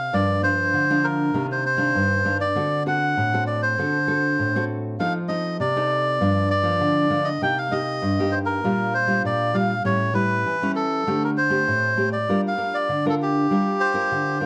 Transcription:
Already playing: melodica F5
0.13 nylon-string guitar G2 F3 A#3 D4, melodica D5
0.42 nylon-string guitar F3 A#3 D4, melodica C5
0.74 nylon-string guitar D3
0.90 nylon-string guitar F3 A#3 D4
1.04 melodica A#4
1.34 nylon-string guitar C3 D#3 A#3 D4
1.52 melodica C5
1.66 melodica C5
1.77 nylon-string guitar D#3 A#3 D4
1.95 nylon-string guitar G2
2.25 nylon-string guitar D#3 A#3 D4
2.41 melodica D5
2.55 nylon-string guitar D3 C4 F#4 A4
2.86 nylon-string guitar C4 F#4 A4, melodica F#5
3.17 nylon-string guitar A2
3.33 nylon-string guitar C4 F#4 A4
3.47 melodica D5
3.62 melodica C5
3.78 nylon-string guitar D3 C4 F#4 A4
4.07 nylon-string guitar C4 F#4 A4
4.39 nylon-string guitar A2
4.56 nylon-string guitar C4 F#4 A4
5.00 nylon-string guitar F3 C4 D#4 A4, melodica F5
5.28 nylon-string guitar C4 D#4 A4, melodica D#5
5.60 nylon-string guitar C3, melodica D5
5.76 nylon-string guitar C4 D#4 A4
6.21 nylon-string guitar G2 F3 A#3 D4
6.51 melodica D5
6.63 nylon-string guitar F3 A#3 D4
6.80 nylon-string guitar D3
7.10 nylon-string guitar F3 A#3 D4
7.25 melodica D#5
7.41 nylon-string guitar C3 A#3 D#4 G4, melodica G5
7.58 melodica F5
7.71 nylon-string guitar A#3 D#4 G4, melodica D#5
8.02 nylon-string guitar G2
8.19 nylon-string guitar A#3 D#4 G4
8.32 melodica C5
8.45 melodica A#4
8.64 nylon-string guitar A#2 G3 D4 F4
8.94 melodica C5
9.07 nylon-string guitar G3 D4 F4
9.25 nylon-string guitar A#2, melodica D5
9.54 nylon-string guitar G3 D4 F4, melodica F5
9.84 nylon-string guitar A2 G3 C#4 E4, melodica C#5
10.14 nylon-string guitar G3 C#4 E4, melodica B4
10.46 nylon-string guitar E3
10.62 nylon-string guitar G3 C#4 E4
10.76 melodica A4
11.07 nylon-string guitar D3 A3 C4 G4
11.24 melodica A#4
11.37 melodica C5
11.50 nylon-string guitar A3 C4 G4
11.68 nylon-string guitar A2
11.97 nylon-string guitar A3 C4 G4
12.13 melodica D5
12.29 nylon-string guitar G3 D4 F4 A#4
12.48 melodica F5
12.57 nylon-string guitar D4 F4 A#4
12.74 melodica D5
12.89 nylon-string guitar D3
13.06 nylon-string guitar D4 F4 A#4, melodica A4
13.22 melodica G4
13.51 nylon-string guitar G3 D4 F4 A#4
13.80 melodica C5
13.94 nylon-string guitar D4 F4 A#4
14.12 nylon-string guitar D3
14.40 nylon-string guitar D4 F4 A#4

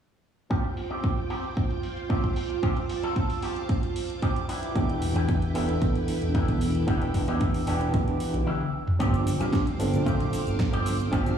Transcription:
0.50 clean electric guitar C4 F4 G4, string machine F4 C5 G5 D6, kick, closed hi-hat
0.64 closed hi-hat
0.77 muted clean electric guitar stroke, open hi-hat
0.90 clean electric guitar C4 F4 G4, closed hi-hat
1.04 kick, closed hi-hat
1.17 closed hi-hat
1.30 clean electric guitar C4 F4 G4, open hi-hat
1.44 closed hi-hat
1.57 muted clean electric guitar stroke, kick, closed hi-hat
1.71 closed hi-hat
1.83 open hi-hat
1.97 closed hi-hat
2.09 clean electric guitar C4 F4 G4, kick, closed hi-hat
2.24 kick, closed hi-hat
2.36 muted clean electric guitar stroke, open hi-hat
2.50 closed hi-hat
2.63 clean electric guitar C4 F4 G4, string machine A5, kick, closed hi-hat
2.77 closed hi-hat
2.89 muted clean electric guitar stroke, open hi-hat
3.03 clean electric guitar C4 F4 A4, closed hi-hat
3.16 kick, closed hi-hat
3.30 open hi-hat
3.42 clean electric guitar C4 F4 G4, open hi-hat
3.56 closed hi-hat
3.69 muted clean electric guitar stroke, kick, closed hi-hat
3.83 closed hi-hat
3.96 open hi-hat
4.10 closed hi-hat
4.22 clean electric guitar C4 F4 G4, kick, closed hi-hat
4.36 closed hi-hat
4.49 clean electric guitar D4 E4 G4, string machine E4 B4 G5, open hi-hat
4.63 closed hi-hat
4.74 analog synth bass E1, tine electric piano E3 B3 D4 G4, kick, closed hi-hat
4.89 closed hi-hat
5.02 muted clean electric guitar stroke, open hi-hat
5.16 analog synth bass E2, clean electric guitar D4 E4 G4, closed hi-hat
5.29 kick, closed hi-hat
5.42 closed hi-hat
5.54 analog synth bass E1, tine electric piano E3 B3 D4 A4, clean electric guitar D4 E4 G4, open hi-hat
5.69 closed hi-hat
5.82 analog synth bass B1, muted clean electric guitar stroke, kick, closed hi-hat
5.95 closed hi-hat
6.08 open hi-hat
6.22 analog synth bass E1, closed hi-hat
6.34 clean electric guitar D4 E4 G4, kick, closed hi-hat
6.48 analog synth bass E1, kick, closed hi-hat
6.61 muted clean electric guitar stroke, open hi-hat
6.75 closed hi-hat
6.87 analog synth bass E1, tine electric piano E3 B3 D4 G4, clean electric guitar D4 E4 G4, kick, closed hi-hat
7.02 closed hi-hat
7.14 muted clean electric guitar stroke, kick, open hi-hat
7.28 analog synth bass E2, clean electric guitar D4 E4 G4, closed hi-hat
7.41 kick, closed hi-hat
7.54 open hi-hat
7.66 analog synth bass E1, tine electric piano E3 B3 D4 G4, clean electric guitar D4 E4 G4, open hi-hat
7.81 closed hi-hat
7.94 analog synth bass B1, muted clean electric guitar stroke, kick, closed hi-hat
8.08 closed hi-hat
8.20 open hi-hat
8.34 analog synth bass B1, closed hi-hat
8.46 clean electric guitar D4 E4 G4, high tom
8.61 high tom
8.73 muted clean electric guitar stroke
8.87 mid tom
8.99 analog synth bass G1, tine electric piano F3 C4 D4 G4, clean electric guitar C4 F4 G4, string machine C5 F5 G5 D6, kick, closed hi-hat, shaker
9.14 closed hi-hat, high conga, shaker
9.27 open hi-hat, shaker
9.40 analog synth bass G2, clean electric guitar C4 F4 G4, closed hi-hat, high conga, low conga, shaker
9.53 kick, snare, closed hi-hat, shaker
9.67 closed hi-hat
9.79 analog synth bass G1, tine electric piano F3 C4 D4 A4, muted clean electric guitar stroke, open hi-hat, high bongo, shaker
9.94 closed hi-hat, high conga, low conga, shaker
10.05 analog synth bass D2, clean electric guitar C4 F4 G4, kick, closed hi-hat, shaker
10.20 closed hi-hat, high conga, low conga
10.33 open hi-hat, shaker
10.47 analog synth bass G1, closed hi-hat, shaker
10.59 kick, snare, closed hi-hat, shaker
10.73 analog synth bass G1, clean electric guitar C4 F4 G4, closed hi-hat
10.86 open hi-hat, shaker
11.00 closed hi-hat, shaker
11.11 analog synth bass G1, tine electric piano F3 C4 D4 G4, clean electric guitar C4 F4 G4, string machine E6, kick, closed hi-hat, shaker
11.26 closed hi-hat, high conga, shaker

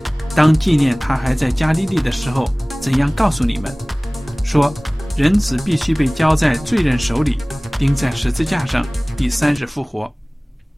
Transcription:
Already playing: analog synth pad C#3 A#3 F4 A#4
0.06 acid bass G#2, kick, clap, closed hi-hat
0.20 acid bass A#3, finger snap, kick, closed hi-hat
0.30 acid bass A#3, open hi-hat
0.44 acid bass A#2, closed hi-hat
0.54 acid bass A#2, kick, closed hi-hat
0.68 acid bass A#2, closed hi-hat
0.78 acid bass D#3, open hi-hat
0.92 acid bass A#2, closed hi-hat
1.02 acid bass G#2, kick, clap, closed hi-hat
1.16 acid bass A#3, closed hi-hat
1.26 acid bass A#3, kick, open hi-hat
1.40 acid bass A#2, closed hi-hat
1.50 acid bass A#2, kick, closed hi-hat
1.63 acid bass A#3, closed hi-hat
1.74 acid bass C#3, open hi-hat
1.87 acid bass A#2, closed hi-hat
1.98 acid bass G#2, kick, clap, closed hi-hat
2.11 acid bass A#3, finger snap, kick, closed hi-hat
2.22 acid bass A#3, open hi-hat
2.35 acid bass A#2, closed hi-hat
2.46 acid bass A#2, kick, closed hi-hat
2.59 acid bass A#2, closed hi-hat
2.70 acid bass C#4, open hi-hat
2.83 acid bass G#2, closed hi-hat
2.94 acid bass A#2, kick, clap, closed hi-hat
3.07 acid bass G#2, closed hi-hat
3.18 acid bass A#3, kick, open hi-hat
3.31 acid bass A#2, closed hi-hat
3.42 acid bass A#2, analog synth pad C#5, kick, closed hi-hat
3.55 acid bass A#3, closed hi-hat
3.66 acid bass C#3, cross-stick, open hi-hat
3.79 acid bass A#2, closed hi-hat
3.90 acid bass G#2, kick, clap, closed hi-hat
4.03 acid bass A#3, finger snap, kick, closed hi-hat
4.14 acid bass A#3, open hi-hat
4.27 acid bass A#2, cross-stick, closed hi-hat
4.38 acid bass A#2, kick, closed hi-hat
4.52 acid bass A#2, closed hi-hat
4.62 acid bass D#3, open hi-hat
4.75 acid bass A#2, closed hi-hat
4.86 acid bass G#2, kick, clap, closed hi-hat
4.99 acid bass A#3, cross-stick, closed hi-hat
5.10 acid bass A#3, kick, open hi-hat
5.23 acid bass A#2, closed hi-hat
5.34 acid bass A#2, kick, closed hi-hat
5.47 acid bass A#3, closed hi-hat
5.58 acid bass C#3, cross-stick, open hi-hat
5.71 acid bass A#2, closed hi-hat
5.82 acid bass G#2, kick, clap, closed hi-hat
5.95 acid bass A#3, finger snap, kick, closed hi-hat
6.06 acid bass A#3, open hi-hat
6.19 acid bass A#2, cross-stick, closed hi-hat
6.30 acid bass A#2, kick, closed hi-hat
6.43 acid bass A#2, closed hi-hat
6.54 acid bass D#3, open hi-hat
6.67 acid bass A#2, closed hi-hat
6.78 acid bass G#2, kick, clap, closed hi-hat
6.91 acid bass A#3, cross-stick, closed hi-hat
7.02 acid bass A#3, kick, open hi-hat
7.15 acid bass A#2, closed hi-hat
7.26 acid bass A#2, kick, closed hi-hat
7.39 acid bass A#3, closed hi-hat
7.50 acid bass C#3, cross-stick, open hi-hat
7.63 acid bass A#2, closed hi-hat
7.74 acid bass G#2, kick, clap, closed hi-hat
7.87 acid bass A#3, finger snap, kick, closed hi-hat
7.98 acid bass A#3, open hi-hat
8.12 acid bass A#2, cross-stick, closed hi-hat
8.22 acid bass A#2, kick, closed hi-hat
8.36 acid bass A#2, closed hi-hat
8.46 acid bass D#3, open hi-hat
8.60 acid bass A#2, closed hi-hat
8.70 acid bass G#2, kick, clap, closed hi-hat
8.83 acid bass A#3, cross-stick, closed hi-hat
8.94 acid bass A#3, kick, open hi-hat
9.07 acid bass A#2, closed hi-hat
9.18 acid bass A#2, kick, closed hi-hat
9.31 acid bass A#3, closed hi-hat
9.42 acid bass C#3, cross-stick, open hi-hat

